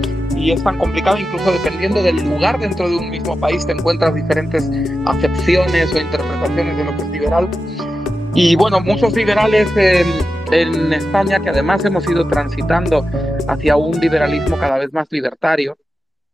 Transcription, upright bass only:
0.00 0.77 A1 loud
0.84 1.60 D2 medium
1.64 2.91 E2 medium
2.98 3.74 D2 medium
3.78 5.05 A1 medium
5.12 5.88 D2 medium
5.92 7.19 E2 medium
7.26 8.02 D2 medium
8.06 9.33 A1 medium
9.39 10.16 D2 medium
10.20 11.47 E2 medium
11.53 12.29 D2 medium
12.33 13.60 A1 loud
13.66 14.43 D2 medium
14.47 14.69 E2 medium

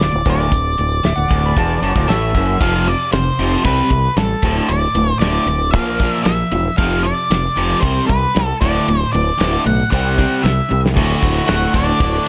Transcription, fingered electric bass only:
0.01 0.13 D1 medium
0.14 0.25 D1 medium
0.26 0.50 D1 medium
0.52 0.76 D1 medium
0.79 1.03 D1 medium
1.05 1.17 D1 medium
1.17 1.30 D1 medium
1.31 1.55 D1 medium
1.57 1.81 E1 medium
1.82 1.95 F#1 medium
1.96 2.06 D1 medium
2.07 2.32 A1 medium
2.34 2.59 F#1 medium
2.61 2.94 F1 medium
3.13 3.29 F1 medium
3.39 3.55 F1 medium
3.64 3.81 C2 medium
3.90 4.07 C2 medium
4.16 4.33 A1 medium
4.43 4.59 D1 medium
4.69 4.86 D1 medium
4.95 5.11 D1 medium
5.20 5.37 D1 medium
5.46 5.74 D1 medium
5.74 6.06 A#1 medium
6.25 6.42 A#1 medium
6.52 6.68 E1 medium
6.78 7.11 F1 medium
7.30 7.47 F1 medium
7.56 7.73 F1 medium
7.83 7.99 C2 loud
8.09 8.25 C2 medium
8.36 8.52 C2 medium
8.62 8.78 D1 medium
8.88 9.04 D1 medium
9.15 9.30 D1 medium
9.40 9.56 D1 loud
9.66 9.82 B1 medium
9.92 10.24 C2 loud
10.44 10.60 C2 medium
10.72 10.98 C2 loud
10.97 11.13 D1 medium
11.23 11.39 D1 medium
11.49 11.66 D1 medium
11.74 11.91 D1 medium
12.00 12.17 D1 medium

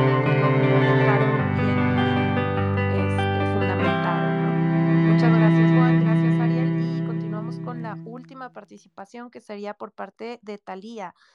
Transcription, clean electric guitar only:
0.00 0.26 D3 medium
0.00 0.63 D4 medium
0.00 0.80 A4 medium
0.07 0.43 C4 medium
0.26 3.76 D3 medium
0.44 1.19 C4 medium
0.63 1.00 D4 medium
0.82 1.46 A4 medium
1.01 1.77 D4 medium
1.20 1.46 C4 medium
1.39 2.56 G2 medium
1.58 2.35 B3 medium
1.78 2.15 D4 medium
1.98 3.18 G4 medium
2.16 2.97 D4 medium
2.37 2.76 B3 medium
2.57 3.91 G2 medium
2.77 3.60 B3 medium
2.98 3.39 D4 medium
3.18 3.87 G4 medium
3.40 3.85 D4 medium
3.61 3.84 B3 medium
3.79 7.88 C3 medium
3.79 7.91 G3 medium
3.84 7.93 C4 medium
3.84 7.95 E4 medium
3.84 7.97 G4 medium

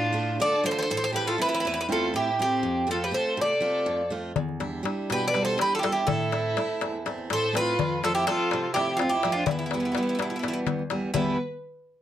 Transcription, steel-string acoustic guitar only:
0.00 0.37 A2 medium
0.13 0.53 A3 medium
0.13 0.54 D4 soft
0.13 0.54 F4 medium
0.40 0.88 D3 medium
0.63 0.84 A3 medium
0.63 0.84 D4 soft
0.63 0.85 F4 medium
0.90 1.38 A2 medium
1.12 1.37 A3 soft
1.12 1.38 C4 soft
1.12 1.38 E4 medium
1.38 1.79 A3 soft
1.38 1.79 C4 soft
1.38 1.79 E4 medium
1.65 2.13 E2 medium
1.89 2.29 A3 medium
1.89 2.29 C4 soft
1.89 2.29 E4 medium
2.14 2.62 A2 medium
2.39 2.59 A3 soft
2.39 2.59 C4 soft
2.39 2.59 E4 medium
2.63 3.11 F2 medium
2.87 3.10 A3 soft
2.87 3.11 C4 soft
2.87 3.11 F4 medium
3.11 3.52 A3 soft
3.11 3.52 C4 soft
3.11 3.52 F4 soft
3.37 3.86 C3 medium
3.60 4.01 A3 medium
3.60 4.01 C4 soft
3.60 4.02 F4 medium
3.86 4.35 F2 medium
4.10 4.31 A3 soft
4.10 4.31 C4 soft
4.10 4.32 F4 medium
4.36 4.84 E2 medium
4.60 4.82 G3 soft
4.60 4.82 D4 soft
4.60 4.82 E4 medium
4.83 5.23 G3 soft
4.83 5.24 D4 medium
4.83 5.24 E4 soft
5.10 5.58 B2 medium
5.35 5.74 G3 medium
5.35 5.75 D4 soft
5.35 5.75 E4 soft
5.58 6.06 E2 medium
5.83 6.03 G3 soft
5.83 6.03 D4 soft
5.83 6.03 E4 medium
6.08 6.55 A2 medium
6.32 6.56 A3 medium
6.32 6.56 C4 soft
6.32 6.57 E4 medium
6.57 6.96 A3 soft
6.57 6.96 C4 soft
6.57 6.97 E4 medium
6.82 7.29 E2 medium
7.06 7.44 A3 medium
7.06 7.45 C4 soft
7.06 7.45 E4 medium
7.30 7.77 A2 medium
7.53 7.73 A3 soft
7.53 7.73 C4 soft
7.53 7.73 E4 soft
7.79 8.25 F2 medium
8.03 8.27 F3 medium
8.03 8.27 A3 soft
8.03 8.28 C4 soft
8.28 8.66 F3 soft
8.28 8.66 A3 soft
8.28 8.67 C4 medium
8.53 8.99 C3 medium
8.76 9.14 F3 medium
8.76 9.14 A3 soft
8.76 9.14 C4 medium
9.01 9.47 F2 medium
9.24 9.43 F3 medium
9.24 9.43 A3 soft
9.24 9.43 C4 medium
9.48 9.94 E2 medium
9.73 9.95 E3 soft
9.73 9.97 G3 soft
9.73 9.96 B3 medium
9.97 10.34 E3 medium
9.97 10.35 G3 soft
9.97 10.35 B3 soft
10.19 10.65 B2 medium
10.43 10.81 E3 medium
10.43 10.82 G3 soft
10.43 10.82 B3 soft
10.67 11.13 E2 medium
10.91 11.10 E3 soft
10.91 11.10 G3 soft
10.91 11.10 B3 medium
11.14 11.36 E2 medium
11.14 11.36 B2 soft
11.14 11.37 E3 medium
11.14 11.37 G3 medium
11.14 11.37 B3 medium

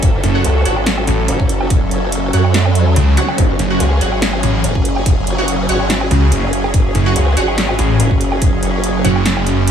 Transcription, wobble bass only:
0.03 0.22 F#1 loud
0.44 0.64 C#2 loud
0.65 1.06 G#1 loud
1.28 1.90 F#1 loud
1.91 2.32 F#1 medium
2.33 2.76 F#2 loud
2.76 2.95 F2 loud
3.38 3.58 F#1 loud
3.80 4.00 C#2 loud
4.01 4.42 G#1 loud
4.64 5.25 F#1 loud
5.27 5.67 F#1 loud
5.69 6.09 G#1 loud
6.43 6.72 F#1 medium
6.74 6.93 F#1 loud
7.16 7.35 C#2 loud
7.37 7.77 G#1 loud
8.00 8.61 F#1 loud
8.63 9.03 F#1 medium

